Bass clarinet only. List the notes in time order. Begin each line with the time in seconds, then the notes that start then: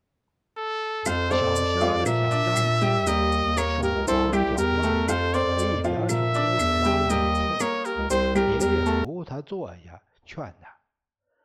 1.05 F2
1.43 F2
1.93 F2
2.06 A#2
2.44 A#2
2.56 A#2
3.06 D#2
3.44 D#2
3.95 C#2
4.07 C2
4.45 C2
4.58 E2
5.08 F2
5.46 F2
5.96 A2
6.09 A#2
6.46 A#2
6.59 E2
7.09 D#2
7.97 C#2
8.10 C2
8.48 C2
8.60 E2